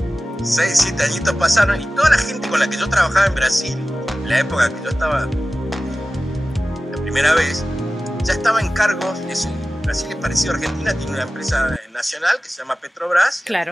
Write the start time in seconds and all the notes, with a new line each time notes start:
Already playing: G#3 C#4
0.00 A#1 C#3 G#3 A#3 F4 A#4
0.18 closed hi-hat
0.39 A#2, closed hi-hat
0.58 G#3 C#4 F4 A#4, closed hi-hat
0.80 A#1, clap, closed hi-hat
1.00 A#2, closed hi-hat
1.21 D#2, closed hi-hat
1.42 closed hi-hat
1.62 A#2, kick, closed hi-hat
1.83 closed hi-hat
2.03 A#1, kick, closed hi-hat
2.24 closed hi-hat
2.44 clap, closed hi-hat
2.65 closed hi-hat
2.86 C2 C3 G3 D#4, closed hi-hat
3.06 closed hi-hat
3.26 G3 C4 D#4 A#4, kick, closed hi-hat
3.47 closed hi-hat
3.68 C3, closed hi-hat
3.87 G3 C4 D#4 A#4, closed hi-hat
4.09 C2, clap, closed hi-hat
4.29 C3, closed hi-hat
4.50 F2, closed hi-hat
4.70 closed hi-hat
4.91 kick, closed hi-hat
5.12 C2, closed hi-hat
5.32 kick, closed hi-hat
5.53 C2, closed hi-hat
5.73 clap, closed hi-hat
5.94 closed hi-hat
6.14 F1 F3 G#3, closed hi-hat
6.35 C2, closed hi-hat
6.55 F2 F3 C4 D#4 G#4, kick, closed hi-hat
6.76 closed hi-hat
6.96 F1, closed hi-hat
7.16 F3 C4 D#4 G#4, closed hi-hat
7.37 F2, clap, closed hi-hat
7.58 F1, closed hi-hat
7.79 A#2, closed hi-hat
7.99 closed hi-hat
8.20 F1, kick, closed hi-hat
8.40 closed hi-hat
8.61 F2, kick, closed hi-hat
8.81 closed hi-hat
9.02 clap, closed hi-hat
9.23 closed hi-hat
9.43 D#2 C#3 G3 A#3, closed hi-hat
9.64 closed hi-hat
9.83 G3 C#4 D#4 A#4, kick, closed hi-hat
10.05 closed hi-hat
10.25 A#1, closed hi-hat
10.44 G3 C#4 D#4 A#4, closed hi-hat
10.66 D#2, clap, closed hi-hat
10.87 A#1, closed hi-hat
11.07 G2, closed hi-hat
11.28 closed hi-hat
11.48 kick, closed hi-hat
11.69 D#2, closed hi-hat